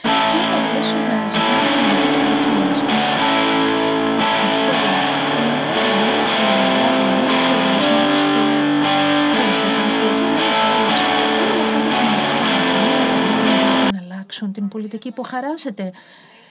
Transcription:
\new Staff \with { instrumentName = "Overdriven electric guitar" } { \time 3/4 \key a \mixolydian \tempo 4 = 117 <a, e a cis' e' a'>2~ <a, e a cis' e' a'>8 <a, e a cis' e' a'>8 | <d, a, d a cis' fis'>2~ <d, a, d a cis' fis'>8 <d, a, d a cis' fis'>8 | <a, e a cis' e' a'>2 <a, e a cis' e' a'>4 | <d, a, d a cis' fis'>2 <d, a, d a cis' fis'>4 |
<f, c f a c' e'>2 <f, c f a c' e'>4 | <g, d g d' g'>2 <g, d g d' g'>4 | <a, e a cis' e' a'>2 <a, e a cis' e' a'>4 | <d, a, d a cis' fis'>2 <d, a, d a cis' fis'>4 |
<f, c f a c' e'>2 <f, c f a c' e'>4 | }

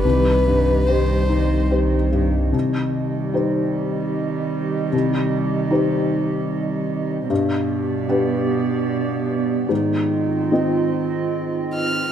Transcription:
<<
  \new Staff \with { instrumentName = "Violin" } { \time 3/4 \key c \minor \tempo 4 = 75 b'4 c''4 r4 | r2. | r2. | r2. |
r2 r8 f'''8 | }
  \new Staff \with { instrumentName = "Ambient pad" } { \time 3/4 \key c \minor <g g' ees''>2. | <g g' ees''>2.~ | <g g' ees''>2. | <b g' d''>2. |
<c' f' ees''>2. | }
  \new Staff \with { instrumentName = "Felt piano" } { \time 3/4 \key c \minor c,8 g,8 <g' c''>8 ees'8 <g' c''>8 g,8 | c,4 <ees' g' c''>2 | c,4 <ees' g' c''>2 | g,4 <d' g' b'>2 |
aes,4 <c' f' ees''>2 | }
  \new Staff \with { instrumentName = "Cello" } { \clef bass \time 3/4 \key c \minor ees8 ees8 ees8 ees8 ees8 ees8 | ees2.~ | ees2. | b,2. |
ees2~ ees8. r16 | }
  \new Staff \with { instrumentName = "Sub bass" } { \clef bass \time 3/4 \key c \minor c,2. | r2. | r2. | r2. |
r2. | }
>>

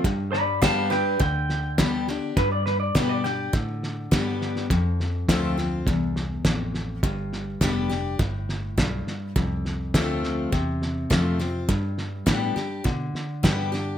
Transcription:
<<
  \new Staff \with { instrumentName = "Clean electric guitar" } { \time 4/4 \key g \mixolydian \tempo 4 = 103 r8 <d'' b''>8 <f'' a''>8 <b' g''>8 g''2 | b'16 d''16 b'16 d''16 b'16 d''16 g''8 r2 | r1 | r1 |
r1 | r1 | }
  \new Staff \with { instrumentName = "Steel-string acoustic guitar" } { \time 4/4 \key g \mixolydian << { r4 <g b d' g'>8 <d' g'>8 r4 <g b d' g'>8 <d' g'>8 | r4 <g b d' g'>8 <d' g'>8 r4 <g b d' g'>4 | r4 <f a c' f'>8 <c' f'>8 r2 | r4 <g b d' g'>8 <d' g'>8 r2 |
r4 <f a c' f'>4 r4 <f a c' f'>8 <c' f'>8 | r4 <g b d' g'>8 <d' g'>8 r4 <g b d' g'>8 <d' g'>8 | } \\ { g,2 d2 | g,2 d2 | f,2 e,4 f,4 | g,2 a,4 g,4 |
f,2 c2 | g,2 d2 | } >> }
  \new Staff \with { instrumentName = "Fingered electric bass" } { \clef bass \time 4/4 \key g \mixolydian g,2 d,2 | g,4 b,4 a,4 g,4 | f,4 d,4 c,4 a,,4 | g,,4 f,,4 g,,4 b,,8 r8 |
c,4 d,4 e,4 f,4 | g,4 a,8 r8 b,8 r8 g,4 | }
  \new DrumStaff \with { instrumentName = "Drums" } \drummode { \time 4/4 <bd sn>8 sn8 <hhp bd sn>8 sn8 <bd sn>8 sn8 <hhp bd sn>8 sn8 | <bd sn>8 sn8 <hhp bd sn>8 sn8 <bd sn>8 sn8 <hhp bd sn>8 sn16 sn16 | <bd sn>8 sn8 <hhp bd sn>8 sn8 <bd sn>8 sn8 <hhp bd sn>8 sn8 | <bd sn>8 sn8 <hhp bd sn>8 sn8 <bd sn>8 sn8 <hhp bd sn>8 sn8 |
<bd sn>8 sn8 <hhp bd sn>8 sn8 <bd sn>8 sn8 <hhp bd sn>8 sn8 | <bd sn>8 sn8 <hhp bd sn>8 sn8 <bd sn>8 sn8 <hhp bd sn>8 sn8 | }
>>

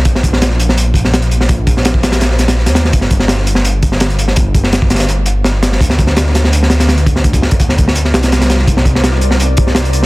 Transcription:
<<
  \new Staff \with { instrumentName = "Analog synth pad" } { \time 4/4 \key c \minor \tempo 4 = 167 r1 | r1 | r1 | r1 |
r1 | r1 | <ees' bes' c'' d''>1 | }
  \new Staff \with { instrumentName = "Detuned saw bass" } { \clef bass \time 4/4 \key c \minor bes,,1 | bes,,8. bes,,2~ bes,,8 ees,8. | g,,1 | g,,8. g,,2.~ g,,16 |
d,1 | d,8. d,4.~ d,16 c,4. | c,1 | }
  \new DrumStaff \with { instrumentName = "Drums" } \drummode { \time 4/4 <hh bd>16 sn16 <hh bd>16 sn16 <hh sn>16 sn16 hh16 sn16 hh8 <hh bd>16 sn16 <hh sn>16 hh16 hh16 sn16 | <hh bd>8 <hh bd>16 sn16 <hh sn>16 bd16 <hh sn>16 <hh sn>16 <hh sn>16 sn16 <hh sn>16 <hh sn>16 sn16 <hh sn>16 <hh sn>16 sn16 | <hh bd>16 sn16 <hh bd>16 sn16 <hh sn>16 sn16 hh16 sn16 hh8 <hh bd>16 sn16 <hh sn>16 hh16 hh16 sn16 | <hh bd>8 <hh bd>16 sn16 <hh sn>16 bd16 <hh sn>32 <hh sn>32 <hh sn>16 hh8 hh8 <hh sn>8 <hh sn>16 sn16 |
<hh bd>16 sn16 <hh bd>16 sn16 <hh sn>16 sn16 <hh sn>16 sn16 hh16 sn16 <hh sn>16 <hh sn>16 <hh sn>16 hh16 <hh bd>16 sn16 | <hh bd>16 <hh bd>16 sn16 <hh bd>16 <hh bd>16 sn16 <hh bd>16 sn16 hh16 sn16 <hh sn>16 <hh sn>16 <hh sn>16 <hh sn>16 <hh sn>16 sn16 | <hh bd>16 sn16 <hh bd>16 sn16 <hh sn>16 sn16 hh16 sn16 hh8 <hh bd>16 sn16 <hh sn>16 hh16 hh8 | }
>>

